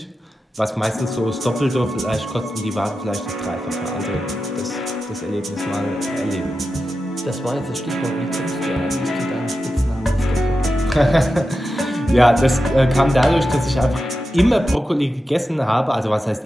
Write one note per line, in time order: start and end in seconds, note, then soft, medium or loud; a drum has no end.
0.54 5.11 B3 medium
0.54 5.12 D4 medium
0.54 2.83 A4 medium
0.54 5.11 C#6 medium
0.54 shaker soft
0.83 shaker medium
0.95 1.36 B3 medium
0.95 1.36 D4 medium
0.95 1.37 F#4 medium
0.95 1.37 A4 medium
0.95 1.38 C#5 medium
0.95 shaker soft
1.12 shaker soft
1.37 3.23 B3 medium
1.37 3.24 D4 medium
1.37 3.25 F#4 medium
1.37 shaker medium
1.42 3.25 A4 medium
1.42 3.26 D5 medium
1.55 shaker soft
1.70 shaker soft
1.84 high conga medium
1.99 high conga medium
1.99 shaker medium
2.13 low conga medium
2.13 shaker soft
2.27 shaker soft
2.56 shaker medium
2.71 shaker soft
2.85 5.14 B4 medium
2.85 shaker soft
3.14 shaker medium
3.26 3.67 B3 medium
3.26 3.67 D4 medium
3.26 3.68 F#4 medium
3.26 3.68 A4 medium
3.26 3.68 C#5 medium
3.26 shaker soft
3.43 shaker soft
3.69 3.95 B3 medium
3.69 3.96 D4 medium
3.69 3.96 F#4 medium
3.69 3.97 A4 medium
3.69 3.97 C#5 medium
3.69 shaker medium
3.86 shaker soft
3.96 4.67 B3 medium
3.96 4.68 D4 medium
3.96 4.69 F#4 medium
3.96 shaker soft
4.02 4.70 A4 medium
4.02 4.70 C#5 medium
4.14 high conga medium
4.14 low conga medium
4.29 high conga medium
4.29 shaker medium
4.43 shaker soft
4.58 shaker soft
4.70 4.95 B3 medium
4.70 4.95 D4 medium
4.70 4.96 F#4 medium
4.70 4.96 A4 medium
4.70 4.97 C#5 medium
4.86 shaker medium
5.01 shaker soft
5.15 9.73 F#3 medium
5.15 9.73 E4 medium
5.15 9.73 A4 medium
5.15 shaker soft
5.44 shaker medium
5.57 5.96 C#4 medium
5.57 5.98 E4 medium
5.57 5.98 F#4 medium
5.57 5.99 A4 medium
5.57 5.99 C#5 medium
5.57 shaker soft
5.73 shaker soft
5.98 7.84 C#4 medium
5.98 7.85 E4 medium
5.98 7.86 F#4 medium
5.98 shaker medium
6.03 7.87 A4 medium
6.03 7.88 E5 medium
6.16 shaker soft
6.31 shaker soft
6.45 high conga medium
6.59 high conga medium
6.59 shaker medium
6.74 low conga medium
6.74 shaker soft
6.88 shaker soft
7.17 shaker medium
7.32 shaker soft
7.47 shaker soft
7.61 high conga medium
7.75 shaker medium
7.87 8.28 C#4 medium
7.87 8.29 E4 medium
7.87 8.29 F#4 medium
7.87 8.29 A4 medium
7.87 8.30 C#5 medium
7.87 shaker soft
8.04 shaker soft
8.30 8.57 C#4 medium
8.30 8.58 E4 medium
8.30 8.58 F#4 medium
8.30 8.58 A4 medium
8.30 8.59 C#5 medium
8.30 shaker medium
8.47 shaker soft
8.59 9.00 C#4 medium
8.59 9.01 E4 medium
8.59 9.02 F#4 medium
8.59 9.02 A4 medium
8.59 9.03 C#5 loud
8.59 shaker soft
8.76 high conga medium
8.76 low conga medium
8.90 high conga medium
8.90 shaker medium
9.01 9.73 C#4 medium
9.01 9.74 E4 medium
9.01 9.75 F#4 medium
9.05 9.76 A4 medium
9.05 9.77 E5 medium
9.05 shaker soft
9.20 shaker soft
9.48 shaker medium
9.63 shaker soft
9.77 9.89 B1 medium
9.77 14.75 A3 medium
9.77 14.34 D4 medium
9.77 kick loud
9.77 shaker soft
10.06 11.17 F#1 medium
10.06 low woodblock medium
10.06 shaker medium
10.18 10.59 B3 medium
10.18 10.59 D4 medium
10.18 10.60 F#4 medium
10.18 10.60 A4 medium
10.18 10.61 C#5 medium
10.18 shaker soft
10.35 10.65 F#4 medium
10.35 shaker soft
10.60 12.46 B3 medium
10.60 12.47 D4 medium
10.60 12.48 F#4 medium
10.60 shaker medium
10.64 11.79 E4 medium
10.64 12.49 A4 medium
10.64 12.49 D5 medium
10.78 shaker soft
10.92 finger snap medium
10.92 kick loud
10.92 low woodblock medium
10.92 shaker soft
11.07 high conga medium
11.21 kick medium
11.21 high conga medium
11.21 shaker medium
11.36 low conga medium
11.36 shaker soft
11.50 shaker soft
11.65 shaker soft
11.78 12.06 D4 medium
11.78 low woodblock medium
11.78 shaker medium
11.93 shaker soft
12.08 12.20 B1 medium
12.08 12.37 C#4 medium
12.08 kick loud
12.08 shaker soft
12.37 13.19 F#1 medium
12.37 12.67 D4 medium
12.37 shaker medium
12.49 12.90 B3 medium
12.49 12.90 D4 medium
12.49 12.91 F#4 medium
12.49 12.91 A4 medium
12.49 12.92 C#5 medium
12.49 shaker soft
12.65 12.94 E4 medium
12.65 low woodblock medium
12.65 shaker soft
12.92 13.18 B3 medium
12.92 13.19 D4 medium
12.92 13.20 F#4 medium
12.92 13.03 F#4 medium
12.92 13.20 A4 medium
12.92 13.21 C#5 medium
12.92 shaker medium
13.09 shaker soft
13.19 13.77 B1 medium
13.19 13.90 B3 medium
13.19 13.91 D4 medium
13.19 13.92 F#4 medium
13.19 finger snap medium
13.19 kick loud
13.23 14.06 A4 medium
13.23 13.93 A4 medium
13.23 13.94 C#5 loud
13.23 shaker soft
13.37 high conga medium
13.37 low conga medium
13.52 kick medium
13.52 high conga medium
13.52 low woodblock medium
13.52 shaker medium
13.67 shaker soft
13.81 13.93 B1 medium
13.81 shaker soft
13.93 14.18 B3 medium
13.93 14.19 D4 medium
13.93 14.19 F#4 medium
13.93 14.20 A4 medium
13.93 14.20 C#5 loud
13.93 shaker soft
14.10 shaker medium
14.25 shaker soft
14.38 14.50 F#1 medium
14.38 14.75 E3 medium
14.38 14.75 F#4 medium
14.38 kick loud
14.38 low woodblock medium
14.38 shaker soft
14.68 14.75 C#2 medium
14.68 14.75 C#4 medium
14.68 shaker medium